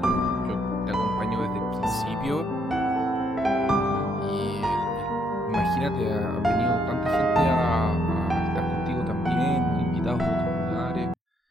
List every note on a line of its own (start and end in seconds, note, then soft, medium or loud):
0.03 1.78 B1 medium
0.03 1.79 B2 medium
0.03 0.93 D6 loud
0.27 0.63 F#3 soft
0.49 0.85 B3 soft
0.72 1.07 D4 soft
0.94 1.30 A4 medium
0.94 1.83 B5 loud
1.17 1.52 F#4 soft
1.40 1.75 D4 medium
1.61 1.83 B3 soft
1.83 3.66 A2 medium
1.83 2.72 A5 loud
2.07 2.42 E3 soft
2.28 2.63 G3 soft
2.51 2.86 C4 medium
2.71 3.10 E4 medium
2.71 3.36 F#5 loud
2.96 3.35 A4 medium
3.20 3.60 C4 medium
3.37 3.45 E5 medium
3.45 3.70 G3 medium
3.45 3.70 G5 loud
3.69 5.50 G1 medium
3.69 5.50 G2 medium
3.69 4.62 D6 loud
3.94 4.31 D3 medium
4.18 4.54 G3 medium
4.40 4.76 A#3 medium
4.63 5.00 F4 medium
4.63 5.54 A#5 loud
4.87 5.23 A#4 medium
5.10 5.46 A#3 soft
5.32 5.54 G3 medium
5.54 7.33 F2 medium
5.54 6.45 G#5 loud
5.79 6.14 C3 medium
6.00 6.36 G#3 medium
6.24 6.59 D#4 medium
6.45 6.82 F4 medium
6.45 7.06 F5 loud
6.67 7.04 G#4 medium
6.91 7.28 D#4 medium
7.06 7.13 D#5 medium
7.13 7.37 G#3 medium
7.13 7.36 F5 loud
7.36 9.22 E1 medium
7.36 9.22 E2 medium
7.36 8.31 A5 loud
7.61 7.98 B2 soft
7.85 8.22 F#3 medium
8.08 8.46 E4 medium
8.30 8.69 F#4 medium
8.30 9.26 G5 medium
8.55 8.93 B4 medium
8.78 9.16 E4 medium
9.02 9.40 F#3 soft
9.25 11.14 E2 medium
9.25 10.20 F#5 loud
9.49 9.87 B2 soft
9.74 10.11 F#3 soft
9.99 10.36 E4 soft
10.20 10.60 F#4 medium
10.20 11.14 E5 loud
10.46 10.85 B4 medium
10.71 11.11 E4 soft
10.95 11.14 F#3 soft